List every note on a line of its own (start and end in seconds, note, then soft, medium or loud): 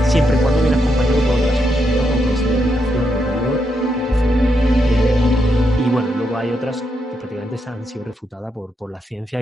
0.00 4.08 A1 medium
0.00 0.08 D3 medium
0.00 4.07 B3 medium
0.00 4.07 C4 medium
0.00 4.07 A4 medium
0.00 4.12 D5 medium
0.15 0.22 A2 medium
0.29 0.36 A3 medium
0.43 0.48 A3 medium
0.57 0.68 G3 medium
0.72 0.82 G3 medium
0.86 0.93 D3 medium
1.00 1.07 A2 medium
1.14 1.21 A3 medium
1.28 1.32 A3 medium
1.42 1.53 G3 medium
1.56 1.67 G3 medium
1.71 1.78 D3 medium
1.85 1.92 A2 medium
1.99 2.06 A3 medium
2.13 2.17 A3 medium
2.27 2.38 G3 medium
2.41 2.52 G3 medium
2.56 2.63 D3 medium
2.70 2.77 A2 medium
2.84 2.91 A3 medium
2.98 3.02 A3 medium
3.12 3.23 G3 medium
3.27 3.31 G3 medium
3.41 3.48 A2 medium
3.55 3.66 E4 medium
3.69 3.80 E4 medium
3.83 3.90 E4 medium
3.97 4.04 A2 medium
4.11 5.77 A1 medium
4.11 4.37 A2 medium
4.11 7.13 B3 medium
4.11 7.13 C4 medium
4.11 7.13 A4 medium